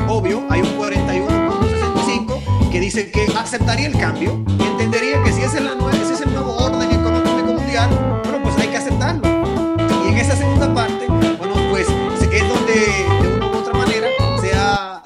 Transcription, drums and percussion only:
0.29 closed hi-hat medium
0.29 muted conga medium
0.50 kick medium
0.63 snare loud
0.63 closed hi-hat medium
0.63 high conga medium
0.95 kick medium
0.95 snare soft
0.95 closed hi-hat medium
0.95 muted conga soft
1.29 kick medium
1.29 closed hi-hat medium
1.50 snare soft
1.61 kick loud
1.61 closed hi-hat medium
1.61 muted conga medium
1.61 low conga medium
1.83 snare soft
1.95 snare loud
1.95 closed hi-hat medium
1.95 high conga medium
2.15 high conga medium
2.28 open hi-hat medium
2.60 kick loud
2.60 closed hi-hat medium
2.60 muted conga medium
2.94 closed hi-hat medium
2.94 muted conga medium
3.14 kick medium
3.14 closed hi-hat soft
3.27 snare loud
3.27 closed hi-hat medium
3.27 high conga medium
3.60 kick medium
3.60 open hi-hat soft
3.60 muted conga soft
3.93 kick medium
3.93 closed hi-hat medium
4.14 snare soft
4.26 closed hi-hat medium
4.26 muted conga medium
4.26 low conga medium
4.47 snare soft
4.59 snare loud
4.59 closed hi-hat medium
4.59 high conga medium
4.80 high conga medium
4.93 closed hi-hat medium
5.26 kick loud
5.26 closed hi-hat medium
5.26 muted conga medium
5.59 clap medium
5.59 closed hi-hat medium
5.59 muted conga medium
5.80 kick medium
5.80 closed hi-hat medium
5.92 snare loud
5.92 clap medium
5.92 closed hi-hat medium
5.92 high conga medium
6.26 kick medium
6.26 snare soft
6.26 open hi-hat soft
6.26 muted conga soft
6.59 kick loud
6.59 closed hi-hat medium
6.79 snare soft
6.91 kick loud
6.91 closed hi-hat medium
6.91 muted conga medium
6.91 low conga medium
7.13 snare soft
7.25 snare medium
7.25 clap loud
7.25 closed hi-hat medium
7.25 high conga medium
7.44 high conga medium
7.58 open hi-hat medium
7.91 kick loud
7.91 closed hi-hat medium
7.91 muted conga medium
8.24 clap medium
8.24 closed hi-hat medium
8.24 muted conga medium
8.44 kick medium
8.44 closed hi-hat soft
8.57 snare loud
8.57 clap loud
8.57 closed hi-hat loud
8.57 high conga medium
8.90 kick medium
8.90 closed hi-hat medium
8.90 muted conga soft
9.24 kick loud
9.24 closed hi-hat medium
9.44 snare soft
9.56 closed hi-hat medium
9.56 muted conga medium
9.56 low conga medium
9.78 snare soft
9.90 snare loud
9.90 clap loud
9.90 closed hi-hat medium
9.90 high conga medium
10.10 snare soft
10.10 high conga medium
10.22 open hi-hat medium
10.55 kick loud
10.55 closed hi-hat medium
10.55 muted conga medium
10.88 clap medium
10.88 closed hi-hat medium
10.88 muted conga medium
11.08 kick medium
11.21 snare loud
11.21 clap loud
11.21 closed hi-hat medium
11.21 high conga medium
11.55 kick medium
11.55 snare soft
11.55 closed hi-hat medium
11.55 muted conga soft
11.88 kick medium
11.88 closed hi-hat loud
12.08 snare soft
12.21 kick medium
12.21 closed hi-hat medium
12.21 muted conga medium
12.21 low conga medium
12.42 snare soft
12.54 snare loud
12.54 clap loud
12.54 closed hi-hat medium
12.54 high conga medium
12.74 snare soft
12.74 high conga medium
12.87 open hi-hat medium
13.20 kick loud
13.20 closed hi-hat medium
13.20 muted conga medium
13.53 clap medium
13.53 closed hi-hat medium
13.53 muted conga medium
13.73 kick medium
13.73 closed hi-hat medium
13.86 snare loud
13.86 clap loud
13.86 closed hi-hat medium
13.86 high conga medium
14.19 kick medium
14.19 closed hi-hat medium
14.53 kick medium
14.53 closed hi-hat medium
14.53 low conga medium
14.73 snare soft

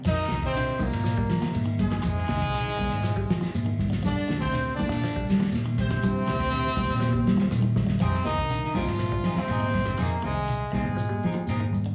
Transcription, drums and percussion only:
0.05 kick medium
0.05 crash medium
0.05 shekere medium
0.28 snare medium
0.28 ride bell medium
0.28 high conga medium
0.28 shekere soft
0.43 kick medium
0.43 snare soft
0.55 snare soft
0.55 ride bell medium
0.55 shekere loud
0.79 kick medium
0.79 open hi-hat medium
0.79 high conga medium
0.79 low conga medium
0.79 shekere soft
0.92 ride bell medium
0.92 high conga medium
1.06 snare soft
1.06 ride bell medium
1.06 shekere medium
1.17 kick medium
1.17 high conga medium
1.30 snare medium
1.30 ride bell medium
1.30 shekere soft
1.42 snare medium
1.42 ride bell medium
1.42 high conga loud
1.54 ride bell medium
1.54 high conga medium
1.54 shekere loud
1.79 kick medium
1.79 ride bell medium
1.79 high conga medium
1.79 low conga loud
1.79 shekere soft
1.91 kick medium
1.91 snare medium
1.91 ride bell medium
2.03 kick loud
2.03 ride bell medium
2.03 shekere loud
2.17 snare soft
2.29 snare medium
2.29 ride bell medium
2.29 high conga loud
2.29 shekere soft
2.42 kick medium
2.42 snare soft
2.42 ride bell medium
2.54 snare soft
2.54 ride bell medium
2.54 shekere loud
2.67 snare soft
2.79 kick medium
2.79 open hi-hat medium
2.79 high conga medium
2.79 low conga medium
2.79 shekere soft
2.92 ride bell medium
3.04 snare soft
3.04 ride bell medium
3.04 shekere medium
3.17 kick medium
3.30 snare medium
3.30 ride bell medium
3.30 shekere soft
3.42 snare medium
3.42 ride bell medium
3.42 high conga medium
3.54 ride bell medium
3.54 high conga loud
3.54 shekere medium
3.67 high conga medium
3.79 kick medium
3.79 ride bell soft
3.79 high conga medium
3.79 low conga medium
3.79 shekere soft
3.92 kick medium
3.92 snare medium
3.92 ride bell medium
4.04 kick medium
4.04 ride bell medium
4.04 shekere medium
4.29 snare medium
4.29 ride bell medium
4.29 high conga loud
4.29 shekere soft
4.42 kick medium
4.52 ride bell medium
4.52 shekere loud
4.78 kick medium
4.78 open hi-hat medium
4.78 high conga medium
4.78 low conga medium
4.78 shekere soft
4.91 ride bell medium
4.91 high conga medium
5.02 ride bell medium
5.02 shekere medium
5.16 kick medium
5.27 snare medium
5.27 ride bell medium
5.27 shekere soft
5.40 snare medium
5.40 ride bell medium
5.40 high conga loud
5.52 snare soft
5.52 ride bell medium
5.52 high conga medium
5.52 shekere medium
5.78 kick medium
5.78 snare soft
5.78 ride bell soft
5.78 high conga medium
5.78 low conga medium
5.78 shekere soft
5.91 kick medium
5.91 snare medium
5.91 ride bell medium
6.03 kick loud
6.03 ride bell medium
6.03 shekere medium
6.27 snare medium
6.27 ride bell medium
6.27 high conga loud
6.27 shekere soft
6.40 kick medium
6.40 ride bell medium
6.53 snare soft
6.53 ride bell medium
6.53 shekere medium
6.66 snare soft
6.77 kick medium
6.77 open hi-hat medium
6.77 high conga medium
6.77 low conga medium
6.77 shekere soft
6.90 ride bell soft
7.01 snare soft
7.01 ride bell medium
7.01 high conga loud
7.01 shekere medium
7.08 high conga medium
7.14 kick medium
7.14 high conga medium
7.27 snare medium
7.27 ride bell medium
7.27 shekere soft
7.34 low conga medium
7.39 snare medium
7.39 ride bell medium
7.39 low conga loud
7.51 ride bell soft
7.51 low conga loud
7.51 shekere medium
7.60 low conga medium
7.76 kick medium
7.76 snare soft
7.76 ride bell soft
7.76 low conga loud
7.76 shekere soft
7.84 low conga loud
7.89 kick medium
7.89 snare medium
7.89 ride bell medium
7.89 low conga medium
8.01 kick medium
8.01 ride bell medium
8.01 shekere medium
8.15 snare soft
8.25 snare medium
8.25 ride bell medium
8.25 high conga loud
8.25 shekere soft
8.38 kick medium
8.49 ride bell medium
8.49 shekere loud
8.64 snare soft
8.75 kick medium
8.75 snare soft
8.75 open hi-hat medium
8.75 high conga medium
8.75 low conga medium
8.75 shekere soft
8.88 snare soft
8.88 ride bell medium
8.88 high conga medium
9.00 snare soft
9.00 ride bell medium
9.00 shekere medium
9.12 kick medium
9.24 snare medium
9.24 ride bell medium
9.24 shekere soft
9.36 snare medium
9.36 ride bell medium
9.36 high conga medium
9.36 low conga medium
9.48 ride bell medium
9.48 high conga medium
9.48 shekere medium
9.61 high conga medium
9.74 kick medium
9.74 snare soft
9.74 ride bell soft
9.74 low conga medium
9.74 shekere soft
9.86 kick medium
9.86 snare medium
9.86 ride bell medium
9.99 shekere medium
10.23 high conga medium
10.23 shekere soft
10.48 shekere loud
10.73 high conga medium
10.73 low conga medium
10.73 shekere soft
10.86 high conga medium
10.97 shekere medium
11.11 high conga medium
11.23 shekere soft
11.35 high conga loud
11.47 high conga loud
11.47 shekere medium
11.60 high conga medium
11.73 high conga medium
11.73 low conga medium
11.73 shekere soft

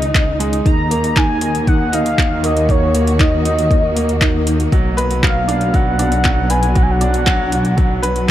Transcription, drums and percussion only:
0.02 closed hi-hat soft
0.15 kick loud
0.15 clap medium
0.15 closed hi-hat soft
0.40 closed hi-hat medium
0.53 closed hi-hat soft
0.66 kick loud
0.66 closed hi-hat soft
0.91 closed hi-hat medium
1.04 closed hi-hat soft
1.16 kick loud
1.16 clap medium
1.16 closed hi-hat soft
1.41 closed hi-hat medium
1.55 closed hi-hat soft
1.67 kick loud
1.67 closed hi-hat soft
1.93 closed hi-hat medium
2.06 closed hi-hat soft
2.18 kick loud
2.18 clap medium
2.18 closed hi-hat soft
2.44 closed hi-hat medium
2.57 closed hi-hat soft
2.69 kick loud
2.69 closed hi-hat soft
2.95 closed hi-hat medium
3.07 closed hi-hat soft
3.20 kick loud
3.20 clap medium
3.20 closed hi-hat soft
3.45 closed hi-hat medium
3.59 closed hi-hat soft
3.71 kick loud
3.71 closed hi-hat soft
3.97 closed hi-hat medium
4.09 closed hi-hat soft
4.21 kick loud
4.21 clap medium
4.21 closed hi-hat soft
4.47 closed hi-hat medium
4.60 closed hi-hat soft
4.72 kick loud
4.72 closed hi-hat soft
4.98 closed hi-hat medium
5.11 closed hi-hat soft
5.23 kick loud
5.23 clap medium
5.23 closed hi-hat soft
5.49 closed hi-hat medium
5.61 closed hi-hat soft
5.74 kick loud
5.74 closed hi-hat soft
5.99 closed hi-hat medium
6.12 closed hi-hat soft
6.24 kick loud
6.24 clap medium
6.24 closed hi-hat soft
6.50 closed hi-hat medium
6.63 closed hi-hat soft
6.75 kick loud
6.75 closed hi-hat soft
7.01 closed hi-hat medium
7.14 closed hi-hat soft
7.27 kick loud
7.27 clap loud
7.27 closed hi-hat soft
7.52 closed hi-hat medium
7.65 closed hi-hat soft
7.78 kick loud
7.78 closed hi-hat soft
8.03 closed hi-hat medium
8.16 closed hi-hat soft

